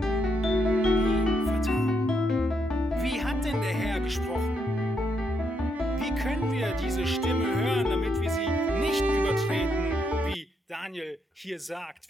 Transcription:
0.02 sub bass A1, cello A3, grand piano G4
0.22 sub bass A1, grand piano F#4
0.44 grand piano E4, vibraphone F#4
0.53 sub bass A1
0.65 grand piano E4
0.84 sub bass F#1, vibraphone E4, grand piano F#4
1.05 grand piano G4
1.15 sub bass A1
1.26 vibraphone D4, grand piano F#4
1.46 sub bass C2, grand piano E4
1.67 vibraphone C4, grand piano F#4
1.77 sub bass A2
1.88 grand piano F#4
2.08 sub bass A2, grand piano E4, vibraphone E4
2.30 grand piano C4
2.39 sub bass D2
2.50 grand piano E4
2.70 sub bass C2, grand piano D4
2.91 sub bass A1, cello B3, grand piano E4
3.12 grand piano D4
3.22 sub bass A1, cello C4
3.33 grand piano D4
3.53 sub bass A2, cello D4, grand piano A4
3.74 cello A3, grand piano D4
3.84 sub bass A1
3.95 cello B3, grand piano F#4
4.15 sub bass D2, cello B3, grand piano G4
4.35 sub bass D2, grand piano A4
4.56 cello A3, grand piano G4
4.67 sub bass A2
4.78 grand piano G4
4.97 sub bass A1, cello A3, grand piano A4
5.18 grand piano G4
5.28 sub bass D2
5.39 cello B3, grand piano E4
5.59 sub bass D2, grand piano D4
5.74 cello D4
5.79 sub bass A1, cello C4, grand piano E4
6.01 grand piano D4
6.11 sub bass A1
6.21 cello C4, grand piano D4
6.41 sub bass A2, grand piano A4
6.62 cello D4, grand piano E4
6.73 sub bass A1
6.83 cello C4, grand piano F#4
7.03 sub bass E2, grand piano G4
7.23 sub bass E2, vibraphone E4, grand piano A4
7.44 grand piano G4
7.54 sub bass A2
7.64 vibraphone F#4, grand piano G4
7.85 sub bass A1, vibraphone E4, grand piano A4
8.05 grand piano G4
8.17 sub bass E2
8.26 grand piano E4, cello E4
8.47 sub bass E2, grand piano D4
8.67 sub bass A1, grand piano E4, cello G4
8.88 grand piano D4
8.99 sub bass A1
9.09 grand piano D4
9.28 sub bass A2, grand piano A4
9.50 grand piano D4, cello E4
9.61 sub bass A1
9.71 grand piano F#4
9.91 sub bass D2, cello D4, grand piano G4
10.11 sub bass D2, grand piano A4

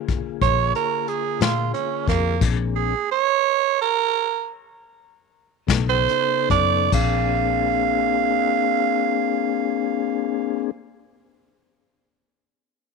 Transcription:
Already playing: tonewheel organ D3 A#3 F4 G#4
0.08 kick, closed hi-hat
0.41 fingered electric bass A#1, tenor saxophone C#5, kick, closed hi-hat
0.75 tenor saxophone A#4, closed hi-hat
1.08 tenor saxophone G#4, closed hi-hat
1.41 fingered electric bass A#2, tenor saxophone F4, snare, closed hi-hat
1.74 tenor saxophone C#4, closed hi-hat
2.08 fingered electric bass F2, tenor saxophone A#3, kick, snare, closed hi-hat
2.40 fingered electric bass A#1, tonewheel organ A#3 C4 D4 G#4, kick, closed hi-hat, crash
2.76 tenor saxophone G#4
3.11 tenor saxophone C#5
3.81 tenor saxophone A#4
5.67 fingered electric bass B1, tonewheel organ C#3 B3 D#4 A4, kick, snare, closed hi-hat
5.89 tenor saxophone C5
6.09 closed hi-hat
6.50 fingered electric bass F#2, tenor saxophone D5, kick, closed hi-hat
6.92 fingered electric bass A#1, tonewheel organ A#3 C4 D4 G#4, tenor saxophone F5, kick, crash

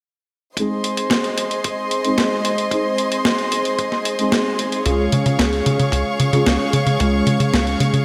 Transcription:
0.57 analog polysynth G#3 C4 D#4 G#4, string section G#4 C5 D#5 C6, kick, closed hi-hat
0.84 closed hi-hat
0.97 closed hi-hat
1.10 kick, snare, closed hi-hat
1.24 closed hi-hat
1.38 closed hi-hat
1.51 closed hi-hat
1.64 kick, closed hi-hat
1.91 closed hi-hat
2.04 analog polysynth G#3 C4 D#4 G#4, closed hi-hat
2.18 kick, snare, closed hi-hat
2.45 closed hi-hat
2.58 closed hi-hat
2.71 analog polysynth G#3 C4 D#4 G#4, kick, closed hi-hat
2.98 closed hi-hat
3.12 closed hi-hat
3.25 kick, snare, closed hi-hat
3.38 closed hi-hat
3.52 closed hi-hat
3.65 closed hi-hat
3.79 kick, closed hi-hat
3.92 snare
4.05 closed hi-hat
4.19 analog polysynth G#3 C4 D#4 G#4, closed hi-hat
4.32 kick, snare, closed hi-hat
4.59 closed hi-hat
4.72 closed hi-hat
4.86 analog synth bass C#2, analog polysynth G#3 C#4 F4 G#4, string section C#5 F5 C#6, kick, closed hi-hat
5.12 analog synth bass C#3, closed hi-hat
5.26 analog synth bass C#3, closed hi-hat
5.39 analog synth bass C#2, kick, snare, closed hi-hat
5.53 closed hi-hat
5.66 analog synth bass C#3, closed hi-hat
5.80 analog synth bass C#3, closed hi-hat
5.92 analog synth bass C#2, kick, closed hi-hat
6.20 analog synth bass C#3, closed hi-hat
6.33 analog synth bass C#3, analog polysynth G#3 C#4 F4 G#4, closed hi-hat
6.46 analog synth bass C#2, kick, snare, closed hi-hat
6.73 analog synth bass C#3, closed hi-hat
6.87 analog synth bass C#3, closed hi-hat
7.00 analog synth bass C#2, analog polysynth G#3 C#4 F4 G#4, kick, closed hi-hat
7.27 analog synth bass C#3, closed hi-hat
7.40 analog synth bass C#3, closed hi-hat
7.54 analog synth bass C#2, kick, snare, closed hi-hat
7.67 closed hi-hat
7.80 analog synth bass C#3, closed hi-hat
7.94 analog synth bass C#3, closed hi-hat

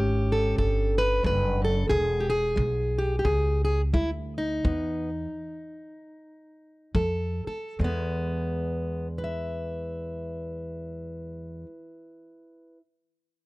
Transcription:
Already playing: upright bass G#1, steel-string acoustic guitar A3 C#4 G4
0.32 steel-string acoustic guitar A4
0.56 upright bass G1, steel-string acoustic guitar E2 A4, kick
0.98 steel-string acoustic guitar B4
1.23 upright bass F#1, steel-string acoustic guitar G2 B4, kick
1.62 steel-string acoustic guitar F#2 A4
1.88 upright bass E1, steel-string acoustic guitar E2 G#4, kick
2.20 steel-string acoustic guitar G4
2.30 steel-string acoustic guitar G#4
2.56 upright bass B1, steel-string acoustic guitar G#3, kick
2.98 steel-string acoustic guitar G4
3.19 steel-string acoustic guitar G4
3.25 upright bass C#2, steel-string acoustic guitar E2 G#4, kick
3.65 steel-string acoustic guitar G#4
3.93 upright bass D2, steel-string acoustic guitar G#3 E4, kick
4.38 steel-string acoustic guitar D#4
4.64 steel-string acoustic guitar E2 B3, upright bass E2, kick
6.95 upright bass F2, steel-string acoustic guitar F3 A4, kick
7.46 steel-string acoustic guitar A4, muted upright bass stroke
7.79 steel-string acoustic guitar E2 G#3, upright bass E2
7.84 steel-string acoustic guitar B3
9.18 steel-string acoustic guitar B4
9.24 steel-string acoustic guitar E5

